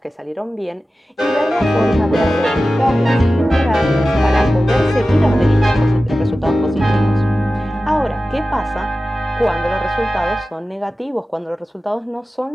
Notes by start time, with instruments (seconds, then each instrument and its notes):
1.18 saxophone section G#3 D#4 G4 C5
1.50 saxophone section C#4 G4 A#4 F5
1.60 upright bass G#1, hollow-body jazz guitar G#2 G3 C4 D#4, saxophone section C4 G4 G#4 D#5
1.80 grand piano G#3 A#3 C4 D#4 G4
1.92 upright bass D#2, hollow-body jazz guitar G#2 G3 C4 D#4
2.10 grand piano F3 A3 C#4 D#4 A4, saxophone section A3 D#4 G#4 B4
2.23 upright bass F2, hollow-body jazz guitar F3 C#4 D#4
2.27 hollow-body jazz guitar A4
2.43 saxophone section D#3 C#4 G#4 A4, trumpet section C#5 D#5 F5 A5
2.55 upright bass A2, hollow-body jazz guitar F3 C#4 D#4 A4
2.77 saxophone section G#3 C#4 F4 A#4
2.86 upright bass A#2, hollow-body jazz guitar A#3 C#4 G#4 C5
3.06 grand piano F3 A#3 C4 C#4 G#4, trumpet section C5 C#5 G#5 A#5
3.19 upright bass F2, hollow-body jazz guitar A#3 C#4 G#4 C5
3.38 grand piano E3 A#3 C#4 D#4 A#4
3.50 upright bass D#2, hollow-body jazz guitar D#3 G3 C#4, trumpet section C#5 D#5 E5 G5
3.54 hollow-body jazz guitar E4
3.74 saxophone section A#3 E4 G4 C5
3.82 upright bass C#2, hollow-body jazz guitar D#3 G3 C#4 E4
4.04 saxophone section C#4 G4 A#4 E5
4.13 upright bass C2, hollow-body jazz guitar G#2 G3 C4 D#4, saxophone section C4 G4 G#4 D#5
4.32 grand piano G#3 A#3 C4 D#4 G4, trumpet section C5 D#5 G5 G#5
4.45 upright bass A#1, hollow-body jazz guitar G#2 G3 C4 D#4
4.67 saxophone section G#3 D#4 G4 C5
4.76 upright bass G#1, hollow-body jazz guitar G#2 G3 C4 D#4
4.90 saxophone section G#4
4.99 saxophone section G#3 D#4 G4 A#4
5.08 upright bass G1, hollow-body jazz guitar G#2 G3 C4 D#4
5.29 saxophone section D#3 C4 G4 G#4, grand piano G#3 A#3 C4 D#4 F4
5.41 upright bass G#1, hollow-body jazz guitar G#2 G3 C4 D#4
5.62 trumpet section C5 D#5 G5 G#5
5.74 upright bass A#1, hollow-body jazz guitar G#2 G3 C4 D#4
6.08 upright bass C2, hollow-body jazz guitar G#2 G3 C4 D#4
6.21 upright bass G#1
6.32 upright bass G1
6.43 upright bass D#2, hollow-body jazz guitar G#2 G3 C4 D#4, grand piano G#3 A#3 C4 D#4 G4
6.75 grand piano G#2 G#3, hollow-body jazz guitar G#2
6.79 upright bass G#1, grand piano A#3 C4, trumpet section C5 D#5 G5 G#5
6.87 grand piano G3, hollow-body jazz guitar C4
6.94 hollow-body jazz guitar D#4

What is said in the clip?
que salieron bien y ver la forma de replicarlas y mejorarlas para poder seguir obteniendo resultados positivos. Ahora, ¿qué pasa cuando los resultados son negativos, cuando los resultados no son